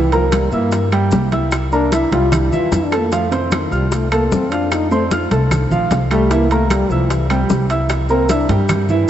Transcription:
Already playing: upright bass C2, trombone E3
0.12 trombone F3, grand piano A#3 A#4 A#5, high bongo, high conga, high timbale, maracas
0.32 trombone G3, high bongo, high conga, high timbale, claves, maracas
0.52 upright bass G2, trombone A#3, grand piano E4 E5 E6, high bongo, high conga, maracas
0.72 high bongo, high conga, high timbale, maracas
0.92 grand piano G3 G4 G5, high conga, high timbale, claves, maracas
1.11 upright bass C2, high bongo, low bongo, high conga, low timbale, maracas
1.32 grand piano E4 E5 E6, high bongo, high conga, high timbale, maracas
1.52 high bongo, high conga, high timbale, claves, maracas
1.72 grand piano A#3 A#4 A#5, trombone D4, high bongo, high conga, maracas
1.92 trombone E4, grand piano E4 E5 E6, high bongo, high conga, high timbale, maracas
2.12 upright bass C2, grand piano G3 G4 G5, trombone F4, high conga, high timbale, maracas
2.32 trombone E4, high bongo, high conga, low conga, high timbale, claves, maracas
2.52 upright bass E2, grand piano E3 E4 E5, trombone F4, high bongo, high conga, low conga, maracas
2.71 upright bass F2, trombone E4, high bongo, low bongo, high conga, high timbale, maracas
2.85 trombone D4
2.92 grand piano A3 A4 A5, high bongo, high timbale, claves, maracas
2.99 trombone A#3
3.12 grand piano F3 F4 F5, trombone A3, high bongo, high conga, high timbale, maracas
3.32 trombone C3, grand piano C4 C5 C6, high bongo, high conga, high timbale, maracas
3.51 trombone D#3, high bongo, high conga, high timbale, claves, maracas
3.71 upright bass C2, trombone G3, grand piano F4 F5 F6, high bongo, high conga, maracas
3.92 trombone A3, high bongo, high conga, high timbale, maracas
4.12 grand piano A3 A4 A5, trombone A#3, high conga, high timbale, claves, maracas
4.31 upright bass F2, trombone C4, high bongo, low bongo, high conga, maracas
4.51 trombone D4, grand piano F4 F5 F6, high bongo, high timbale, maracas
4.72 trombone D#4, high bongo, high conga, high timbale, claves, maracas
4.91 trombone A3, grand piano C4 C5 C6, high bongo, high conga, maracas
5.11 grand piano F4 F5 F6, high bongo, high conga, high timbale, maracas
5.31 upright bass C2, grand piano A3 A4 A5, high conga, high timbale, maracas
5.51 high bongo, high conga, low conga, high timbale, claves, maracas
5.71 upright bass A#1, grand piano F3 F4 F5, high bongo, high conga, low conga, maracas
5.91 upright bass C2, high bongo, low bongo, high conga, high timbale, low timbale, maracas
6.11 grand piano G3 G4 G5, trombone A3, high bongo, high timbale, claves, maracas
6.31 grand piano E3 E4 E5, trombone A#3, high bongo, high conga, high timbale, maracas
6.51 trombone A3, grand piano A#3 A#4 A#5, high bongo, high conga, high timbale, maracas
6.70 trombone G3, high bongo, high conga, high timbale, claves, maracas
6.90 upright bass C2, trombone F3, grand piano E4 E5 E6, high bongo, high conga, maracas
7.10 trombone E3, high bongo, high conga, high timbale, maracas
7.30 trombone C3, grand piano G3 G4 G5, high conga, high timbale, claves, maracas
7.49 upright bass C2, high bongo, low bongo, high conga, maracas
7.70 grand piano E4 E5 E6, high bongo, high timbale, maracas
7.89 high bongo, high conga, high timbale, claves, maracas
8.09 grand piano A#3 A#4 A#5, trombone C4, high bongo, high conga, maracas
8.29 trombone D4, grand piano E4 E5 E6, high bongo, high conga, high timbale, maracas
8.49 upright bass G2, grand piano G3 G4 G5, high conga, high timbale, maracas
8.69 high bongo, high conga, low conga, high timbale, claves, maracas
8.89 grand piano E3 E4 E5, high bongo, high conga, low conga, maracas

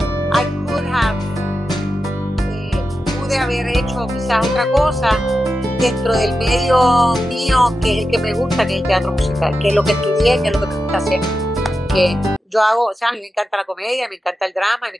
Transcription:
Already playing: five-string banjo D3 B3 F4, nylon-string guitar G3 D4 B4
0.00 fretless electric bass F1, five-string banjo G3, nylon-string guitar F4, steel-string acoustic guitar D5, kick, shaker
0.34 fretless electric bass G1, five-string banjo B3, nylon-string guitar D4, steel-string acoustic guitar D5, snare, shaker
0.67 fretless electric bass F1, five-string banjo F4, nylon-string guitar F4, steel-string acoustic guitar B4, shaker
1.02 fretless electric bass G1, five-string banjo D3, nylon-string guitar G3, steel-string acoustic guitar B4, kick, shaker
1.19 snare
1.36 five-string banjo B3, nylon-string guitar F4, shaker
1.69 nylon-string guitar D4, five-string banjo F4, snare, shaker
2.04 five-string banjo G3, nylon-string guitar B4, shaker
2.38 nylon-string guitar D4, five-string banjo F4, kick, shaker
2.72 fretless electric bass F1, five-string banjo G3, nylon-string guitar F4, kick, shaker
2.90 shaker
3.06 fretless electric bass G1, five-string banjo B3, nylon-string guitar D4, snare, shaker
3.40 fretless electric bass B1, nylon-string guitar F4, five-string banjo F4, shaker
3.75 fretless electric bass C2, nylon-string guitar C3, five-string banjo E3, kick, shaker
3.91 shaker
4.08 nylon-string guitar C4, five-string banjo C4, shaker
4.26 shaker
4.42 five-string banjo G3, nylon-string guitar C5, steel-string acoustic guitar C5, snare, shaker
4.59 shaker
4.76 fretless electric bass D2, five-string banjo C4, nylon-string guitar E4, kick, shaker
4.94 shaker
5.11 fretless electric bass C2, five-string banjo G3, nylon-string guitar C4, steel-string acoustic guitar C5, kick, shaker
5.28 shaker
5.45 nylon-string guitar E4, five-string banjo E4, shaker
5.62 steel-string acoustic guitar A4, shaker
5.79 five-string banjo G3, nylon-string guitar C4, snare, shaker
5.97 shaker
6.13 fretless electric bass F1, nylon-string guitar F3, five-string banjo F3, steel-string acoustic guitar G4
6.30 shaker
6.47 five-string banjo F3, nylon-string guitar F3, steel-string acoustic guitar F4, kick, shaker
6.64 shaker
6.80 nylon-string guitar C4, five-string banjo C4, shaker
6.98 shaker
7.14 five-string banjo A3, nylon-string guitar A4, snare, shaker
7.31 shaker
7.49 fretless electric bass A1, five-string banjo C4, nylon-string guitar F4, kick
7.66 shaker
7.82 fretless electric bass F1, five-string banjo A3, nylon-string guitar C4, kick, shaker
8.00 shaker
8.17 five-string banjo F4, nylon-string guitar F4, shaker
8.34 shaker
8.50 five-string banjo A3, nylon-string guitar C4, snare, shaker
8.68 shaker
8.85 fretless electric bass C2, five-string banjo F4, nylon-string guitar F4
9.01 shaker
9.18 fretless electric bass D2, nylon-string guitar D3, kick, shaker
9.35 shaker
9.53 five-string banjo C4, nylon-string guitar D4
9.69 five-string banjo D4, shaker
9.85 five-string banjo A3, nylon-string guitar A4, steel-string acoustic guitar D5, snare, shaker
10.03 shaker
10.20 fretless electric bass E2, five-string banjo D4, nylon-string guitar E4, kick
10.37 shaker
10.54 fretless electric bass D2, five-string banjo A3, nylon-string guitar D4, steel-string acoustic guitar D5, kick, shaker
10.71 shaker
10.89 five-string banjo E4, nylon-string guitar E4
11.05 steel-string acoustic guitar A4, shaker
11.22 five-string banjo A3, nylon-string guitar D4, snare, shaker
11.39 shaker
11.55 fretless electric bass F1, five-string banjo E4, nylon-string guitar E4, steel-string acoustic guitar B4, shaker
11.73 shaker
11.89 fretless electric bass G1, five-string banjo D3, nylon-string guitar G3, kick, shaker
12.06 shaker
12.23 five-string banjo B3, nylon-string guitar D4, steel-string acoustic guitar G4, shaker

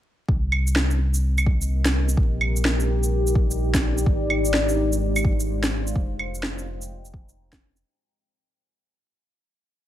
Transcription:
0.28 sub bass C2, ambient pad C4, kick
0.52 claves
0.62 ambient pad A#4
0.67 ambient pad D#5, shaker
0.72 ambient pad G4, snare
0.91 shaker
1.14 shaker
1.38 claves, shaker
1.46 kick
1.62 shaker
1.85 snare, shaker
2.09 shaker
2.17 sub bass A#1, ambient pad D#4, kick
2.41 claves
2.56 shaker
2.65 snare
2.80 shaker
3.04 ambient pad D5, shaker
3.27 shaker
3.35 kick
3.51 shaker
3.74 kick, snare, shaker
3.98 shaker
4.06 sub bass G#1, ambient pad G#3, kick
4.30 claves
4.45 shaker
4.54 snare
4.69 shaker
4.93 ambient pad C5 F5, shaker
5.16 claves, shaker
5.25 kick
5.40 shaker
5.63 snare, shaker
5.87 shaker
5.96 sub bass F1, ambient pad F4, kick
6.19 ambient pad D#5, claves
6.35 ambient pad G5, shaker
6.43 snare
6.58 shaker
6.80 ambient pad G#5 A#5, shaker
7.05 shaker
7.14 kick
7.29 shaker
7.52 kick, snare, shaker
7.76 shaker

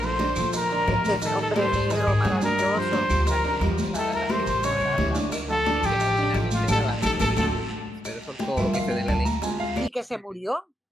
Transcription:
Already playing: upright bass A#1
0.02 grand piano F3 F4 A4, trumpet C5, flute C6, high bongo, high conga, maracas
0.19 grand piano D3 D4 D5, high bongo, high conga, short guiro, maracas
0.36 upright bass A#2, grand piano F3 F4 A4, high conga, short guiro, claves, maracas
0.53 trumpet A#4, flute A#5, high bongo, high conga, long guiro, maracas
0.70 grand piano D3 D4 D5, high bongo, high conga, maracas
0.87 upright bass A2, grand piano F3 F4 A#4, high bongo, low bongo, high conga, short guiro, claves, maracas
1.04 high bongo, high conga, short guiro, maracas
1.22 grand piano D#3 D#4 D#5, trumpet A4, flute A5, high bongo, high conga, long guiro, maracas
1.39 trumpet A4, flute A5, high bongo, high conga, maracas
1.56 grand piano G3 G4 A4, trumpet C5, flute C6, high bongo, high conga, short guiro, claves, maracas
1.73 upright bass G#2, high conga, short guiro, maracas
1.90 grand piano D#3 D#4 D#5, trumpet G#4, flute G#5, high bongo, high conga, long guiro, maracas
2.07 upright bass G#2, high bongo, high conga, claves, maracas
2.24 upright bass G2, grand piano F#3 F#4 G#4, high bongo, low bongo, high conga, short guiro, maracas
2.41 grand piano D3 D4 D5, trumpet A#4, flute A#5, high conga, short guiro, maracas
2.59 high bongo, high conga, long guiro, claves, maracas
2.75 grand piano F3 F4 G4, trumpet C5, flute C6, high bongo, high conga, maracas
2.92 grand piano D3 D4 D5, high bongo, high conga, short guiro, maracas
3.09 upright bass D2, grand piano F3 F4 G4, high conga, short guiro, claves, maracas
3.27 trumpet A#4, flute A#5, high bongo, high conga, long guiro, maracas
3.44 grand piano D3 D4 D5, high bongo, high conga, maracas
3.61 upright bass E2, grand piano G3 F4 G4, high bongo, low bongo, high conga, short guiro, claves, maracas
3.78 high bongo, high conga, short guiro, maracas
3.95 grand piano E3 E4 E5, trumpet A4, flute A5, high bongo, high conga, long guiro, maracas
4.12 trumpet A#4, flute A#5, high bongo, high conga, maracas
4.29 grand piano G3 G4 A#4, trumpet C5, flute C6, high bongo, high conga, short guiro, claves, maracas
4.46 upright bass A1, high conga, short guiro, maracas
4.63 grand piano C#3 C#4 C#5, trumpet C#5, flute C#6, high bongo, high conga, long guiro, maracas
4.80 upright bass C#2, high bongo, high conga, claves, maracas
4.97 upright bass D2, grand piano E3 E4 G4, high bongo, low bongo, high conga, short guiro, maracas
5.14 grand piano D3 D4 D5, high conga, short guiro, maracas
5.32 high bongo, high conga, long guiro, claves, maracas
5.49 grand piano F3 F4 A4, trumpet A4, flute A5, high bongo, high conga, maracas
5.66 grand piano D3 D4 D5, high bongo, high conga, short guiro, maracas
5.83 upright bass A1, grand piano F3 F4 A4, trumpet G4, flute G5, high conga, short guiro, claves, maracas
6.00 high bongo, high conga, long guiro, maracas
6.17 grand piano D3 D4 D5, high bongo, high conga, maracas
6.34 upright bass A1, grand piano F3 F4 A4, high bongo, low bongo, high conga, short guiro, claves, maracas
6.51 trumpet F4, flute F5, high bongo, high conga, short guiro, maracas
6.68 upright bass A1, grand piano D#4 G4 A4, trumpet A4, flute A5, low bongo, high conga, long guiro, claves, maracas
7.02 upright bass A1, grand piano D#4 G4 A4, trumpet A4, flute A5, low bongo, high conga, long guiro, claves, maracas
7.20 upright bass A1, grand piano D#4 G4 A4, trumpet A4, flute A5, low bongo, high conga, long guiro, claves, maracas
7.37 upright bass D2, grand piano C4 D4 F#4, trumpet A4, flute A5, low bongo, high conga, long guiro, claves, maracas
8.05 high bongo, high conga, long guiro, claves, maracas
8.22 high bongo, high conga, maracas
8.39 grand piano G5, high bongo, high conga, short guiro, maracas
8.56 upright bass G2, grand piano A3 A#3 F4 E5, high conga, low conga, short guiro, claves, maracas
8.74 grand piano F5, high bongo, high conga, low conga, long guiro, maracas
8.91 grand piano G5, high bongo, high conga, maracas
9.08 upright bass D2, grand piano A5, high bongo, low bongo, high conga, short guiro, claves, maracas
9.25 grand piano A#5, high bongo, high conga, short guiro, maracas
9.42 grand piano G#3 C4 F4 G#5, high bongo, high conga, long guiro, maracas
9.60 grand piano F5, high bongo, high conga, maracas
9.76 grand piano D5, high bongo, high conga, short guiro, claves, maracas

